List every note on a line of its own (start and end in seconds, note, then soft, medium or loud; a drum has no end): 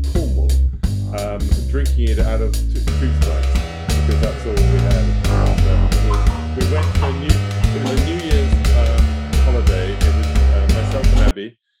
0.00 0.11 C#2 medium
0.00 open hi-hat soft
0.15 0.67 C2 medium
0.15 kick soft
0.15 open hi-hat soft
0.49 closed hi-hat medium
0.73 muted upright bass stroke soft
0.83 1.36 G1 medium
0.83 kick soft
0.83 open hi-hat soft
1.18 closed hi-hat soft
1.40 1.51 C#2 medium
1.40 open hi-hat soft
1.51 2.16 C2 medium
1.51 kick soft
1.51 open hi-hat soft
1.85 closed hi-hat medium
2.07 open hi-hat soft
2.19 2.84 A1 medium
2.19 kick soft
2.19 open hi-hat soft
2.53 closed hi-hat soft
2.75 open hi-hat soft
2.87 3.20 D2 medium
2.87 kick soft
2.87 ride medium
3.21 3.54 C2 medium
3.21 kick soft
3.21 hi-hat pedal medium
3.21 ride medium
3.43 ride soft
3.55 3.88 E2 medium
3.55 kick soft
3.55 ride medium
3.88 4.22 D2 medium
3.88 kick soft
3.88 hi-hat pedal medium
3.88 ride medium
4.11 ride soft
4.23 4.56 C2 medium
4.23 kick soft
4.23 ride medium
4.57 4.89 A#1 medium
4.57 kick soft
4.57 hi-hat pedal medium
4.57 ride medium
4.79 ride soft
4.90 5.24 G#1 medium
4.90 kick soft
4.90 ride medium
5.24 5.57 G1 medium
5.24 kick soft
5.24 hi-hat pedal medium
5.24 ride medium
5.46 ride soft
5.58 5.91 F1 medium
5.58 kick soft
5.58 ride medium
5.92 6.25 G#1 medium
5.92 kick soft
5.92 hi-hat pedal medium
5.92 ride medium
6.14 ride soft
6.26 6.60 D#2 medium
6.26 kick soft
6.26 ride medium
6.60 6.94 F2 medium
6.60 kick soft
6.60 hi-hat pedal medium
6.60 ride medium
6.83 ride soft
6.95 7.28 E2 medium
6.95 kick soft
6.95 ride medium
7.29 7.62 G2 medium
7.29 kick soft
7.29 hi-hat pedal medium
7.29 ride medium
7.51 ride soft
7.63 7.96 A2 medium
7.63 kick soft
7.63 ride medium
7.85 snare soft
7.97 8.30 E2 medium
7.97 kick soft
7.97 hi-hat pedal medium
7.97 ride medium
8.19 ride soft
8.31 8.64 D2 medium
8.31 kick soft
8.31 ride medium
8.52 kick medium
8.64 8.98 C2 medium
8.64 kick soft
8.64 hi-hat pedal medium
8.64 ride medium
8.86 ride soft
8.98 9.32 D2 medium
8.98 kick soft
8.98 ride medium
9.33 9.66 C2 medium
9.33 kick soft
9.33 hi-hat pedal soft
9.33 ride medium
9.67 10.00 G1 medium
9.67 kick soft
9.67 ride medium
10.01 10.34 D2 medium
10.01 kick soft
10.01 hi-hat pedal medium
10.01 ride medium
10.23 ride soft
10.35 10.68 C2 medium
10.35 kick soft
10.35 ride medium
10.69 11.02 G1 medium
10.69 kick soft
10.69 hi-hat pedal medium
10.69 ride medium
10.91 ride soft
11.03 11.31 F1 medium
11.03 kick soft
11.03 ride medium
11.15 snare soft
11.27 snare soft